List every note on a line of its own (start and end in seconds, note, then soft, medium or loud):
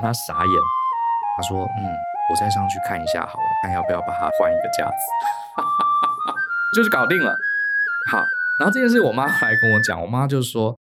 0.02 0.09 F5 medium
0.32 0.64 D6 medium
0.63 0.94 C6 medium
0.93 1.24 A#5 medium
1.23 1.41 G#5 medium
1.39 1.53 F5 medium
1.53 1.86 G5 medium
1.84 2.17 F5 medium
2.15 2.46 G#5 medium
2.45 2.75 G5 medium
2.75 3.05 F5 medium
3.06 3.13 D#5 medium
3.37 3.67 A5 medium
3.68 3.85 G5 medium
3.84 3.98 D#5 medium
3.98 4.30 F5 medium
4.29 4.62 D#5 medium
4.60 4.93 F5 medium
4.92 5.08 G5 medium
5.09 5.22 A#5 medium
5.23 5.30 G#5 medium
5.56 6.17 D6 medium
6.19 6.34 D#6 medium
6.36 6.48 G6 medium
6.48 7.11 F6 medium
7.10 7.40 G6 medium
7.41 7.89 G#6 medium
7.88 8.04 F6 medium
8.03 8.35 G6 medium
8.33 8.94 F#6 medium
8.95 9.02 G6 medium
9.25 9.89 A6 medium
9.87 9.92 F#6 medium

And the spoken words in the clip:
他傻眼，他说：“嗯。”我再上去看一下好了，看要不要把它换一个架子，就是搞定了。好，然后这件事我妈来跟我讲，我妈就说，